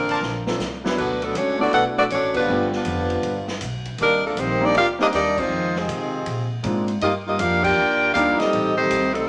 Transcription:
Already playing: upright bass A1, trombone section D3 F3 A#3, saxophone section F3 C4 D4 A#4
0.09 trumpet section A#4 C5 D5 A5, ride
0.21 upright bass A#1, snare
0.46 grand piano F3 A#3 C4 D4 A4, snare
0.59 upright bass C2, snare, hi-hat pedal
0.84 grand piano F#3 B3 D4 E4 B4, snare
0.97 upright bass D2, trombone section B2 F#3 B3, saxophone section A3 D4 F#4 B4, kick, crash
1.21 trombone section B2 F#3 A3, saxophone section F#3 B3 D4 A4, ride
1.35 upright bass C#2, saxophone section A3 D4 F#4 C#5, trombone section C#4, kick, hi-hat pedal, ride
1.59 trombone section A3 B3 D4, grand piano A3 B3 D4 E4 F#4, saxophone section B3 F#4 A4 D5
1.72 upright bass B1, trombone section A3 B3 F#4, saxophone section D4 A4 B4 F#5, kick, ride
1.97 trombone section A3 B3 D4, saxophone section B3 F#4 A4 D5
2.10 upright bass A1, saxophone section A3 D4 F#4 C#5, trombone section C#4, kick, hi-hat pedal, ride
2.34 trombone section D3 F3 B3, saxophone section G3 D4 F4 B4, kick, crash
2.48 upright bass G1, grand piano A3 B3 D4 F4 G4
2.72 trombone section D3 F3 B3, saxophone section B4, snare
2.76 saxophone section G3 D4 F4
2.85 upright bass F1, kick, hi-hat pedal, ride
3.10 ride
3.23 upright bass G1, kick, ride
3.48 snare
3.61 upright bass B1, kick, hi-hat pedal, ride
3.85 kick, ride
3.98 upright bass C2, trombone section D#3 G3 A#3, saxophone section G3 D4 D#4 A#4, kick, ride
4.24 saxophone section F3 A#3 D4 A4, trombone section A3
4.37 upright bass A#1, trombone section D#3 G3 C4, saxophone section A#3 D#4 G4 C5, kick, hi-hat pedal, ride
4.61 trombone section G3 A#3, grand piano A#3 C4 D4 D#4 G4, saxophone section A#3 D#4 G4 D5
4.65 trombone section D4
4.74 upright bass D2, saxophone section D4 G4 A#4 F5, trombone section F4, kick, ride
4.99 trombone section G3 A#3 D#4, grand piano A#3 C4 D4 D#4 A#4, saxophone section A#3 D4 G4 D#5, snare
5.13 upright bass D#2, trombone section G3 A#3 D4, saxophone section A#3 D#4 G4 D5, kick, snare, hi-hat pedal, ride
5.38 trombone section D#3 G#3 C4, saxophone section G#3 D#4 F4 C5, kick, crash
5.49 upright bass F2
5.76 trombone section C3 D#3 G#3, saxophone section F3 C4 D#4 G#4, snare
5.88 upright bass C3, kick, hi-hat pedal, ride
6.26 upright bass A#2, kick, ride
6.63 upright bass G#2, grand piano G#3 A#3 C4 D4 F4, kick, hi-hat pedal, ride
6.88 ride
7.01 upright bass G2, trombone section G3 A#3 D#4, saxophone section A#3 F4 G4 D#5, kick, ride
7.27 trombone section G3 A#3 D#4, saxophone section A#3 F4 G4 D#5
7.39 upright bass F2, trombone section A#3 D4 F4, saxophone section D4 G4 A#4 F5, kick, hi-hat pedal, ride
7.63 trombone section A#3 D4 G4, saxophone section F4 A#4 D5 G5, kick, crash
7.77 upright bass D#2
8.14 upright bass D2, grand piano G3 A#3 D4 D#4 F4, trombone section A#3 D4 F4, saxophone section D4 G4 A#4 F5, kick, hi-hat pedal, ride
8.39 trombone section G3 C4 D#4, saxophone section C4 G4 A4 D#5, muted upright bass stroke, snare, ride
8.53 upright bass A1, kick, ride
8.77 trombone section D#3 G3 C4, saxophone section A3 D#4 G4 C5
8.91 upright bass C2, kick, hi-hat pedal, ride
9.14 trombone section C3 D#3 A3, saxophone section G3 C4 D#4 A4, ride

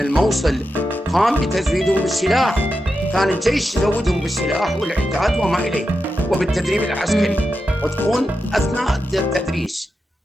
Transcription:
0.01 high conga
0.15 fingered electric bass C2, upright piano C4 E4 G4, bombo low, bombo rim, high conga, high timbale, low timbale, short guiro
0.31 bombo rim, high timbale, short guiro
0.45 fingered electric bass D2, bombo low, bombo rim, high timbale, long guiro
0.75 upright piano D4 F4 A4, bombo rim, high conga, high timbale, short guiro
0.91 bombo rim, high timbale, short guiro
1.06 fingered electric bass F2, bombo rim, high timbale, long guiro
1.36 fingered electric bass D2, upright piano D4 F4 A4, bombo low, bombo rim, high conga, low conga, high timbale, short guiro
1.51 bombo rim, high timbale, short guiro
1.66 fingered electric bass D2, clean electric guitar D5, bombo low, bombo rim, high timbale, long guiro
1.81 clean electric guitar E5
1.96 upright piano D4 F4 A4, bombo rim, high conga, high timbale, short guiro
2.11 bombo rim, high timbale, short guiro
2.26 fingered electric bass F2, clean electric guitar F5, bombo rim, high timbale, long guiro
2.42 high conga
2.56 fingered electric bass D2, upright piano D4 F4 G4, clean electric guitar F5, bombo low, bombo rim, high conga, high timbale, low timbale, short guiro
2.71 clean electric guitar E5, bombo rim, high timbale, short guiro
2.86 fingered electric bass G1, clean electric guitar D5, bombo low, bombo rim, high timbale, long guiro
3.02 low conga
3.16 upright piano D4 G4 A#4, bombo rim, high conga, high timbale, short guiro
3.30 clean electric guitar C5, bombo rim, high timbale, short guiro
3.46 fingered electric bass A#1, bombo rim, high timbale, long guiro
3.75 fingered electric bass G1, upright piano D4 G4 A#4, bombo low, bombo rim, high conga, low conga, high timbale, low timbale, short guiro
3.91 bombo rim, high timbale, short guiro
4.06 fingered electric bass C2, clean electric guitar G4, bombo low, bombo rim, high timbale, long guiro
4.22 clean electric guitar A#4
4.37 upright piano E4 G4 C5, clean electric guitar C5, bombo rim, high conga, high timbale, short guiro
4.52 bombo rim, high timbale, short guiro
4.66 fingered electric bass E2, clean electric guitar D5, bombo rim, high timbale, long guiro
4.82 clean electric guitar C5
4.97 fingered electric bass C2, upright piano E4 G4 C5, clean electric guitar C5, bombo low, bombo rim, high conga, high timbale, low timbale, short guiro
5.12 bombo rim, high timbale, short guiro
5.27 fingered electric bass D2, clean electric guitar D5, bombo low, bombo rim, high timbale, long guiro
5.43 low conga
5.57 upright piano F4 A4 D5, bombo rim, high conga, high timbale, short guiro
5.73 bombo rim, high conga, high timbale, short guiro
5.88 fingered electric bass F2, bombo rim, low conga, high timbale, long guiro
6.04 high timbale
6.18 fingered electric bass D2, upright piano F4 A4 D5, bombo low, bombo rim, low conga, low timbale, short guiro
6.33 bombo rim, low conga, low timbale, short guiro
6.48 fingered electric bass D2, clean electric guitar A4, bombo low, bombo rim, cowbell, long guiro
6.65 clean electric guitar C5
6.78 upright piano F4 A4 D5, bombo rim, cowbell, high conga, short guiro
6.93 bombo rim, short guiro
7.08 fingered electric bass F2, clean electric guitar D5, bombo rim, cowbell, long guiro
7.37 fingered electric bass D2, upright piano F4 A4 D5, clean electric guitar D5, bombo low, bombo rim, cowbell, high conga, short guiro
7.53 clean electric guitar C5, bombo rim, short guiro
7.68 fingered electric bass G1, clean electric guitar A#4, bombo low, bombo rim, cowbell, long guiro
7.98 upright piano D4 G4 A#4, bombo rim, cowbell, high conga, short guiro
8.13 bombo rim, short guiro
8.28 fingered electric bass A#1, bombo rim, cowbell, long guiro
8.44 high conga
8.57 fingered electric bass G1, upright piano D4 G4 A#4, bombo low, bombo rim, cowbell, high conga, low conga, short guiro
8.74 bombo rim, short guiro
8.88 fingered electric bass C2, bombo low, bombo rim, cowbell, long guiro
9.17 upright piano E4 G4 C5, bombo rim, cowbell, high conga, short guiro
9.32 bombo rim, short guiro
9.47 fingered electric bass E2, bombo rim, cowbell, long guiro

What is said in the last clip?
الموصل قام بتزويدهم بالسلاح. كان الجيش يزودهم بالسلاح والعتاد وما إليه وبالتدريب العسكري. مم. وتكون أثناء التدريس.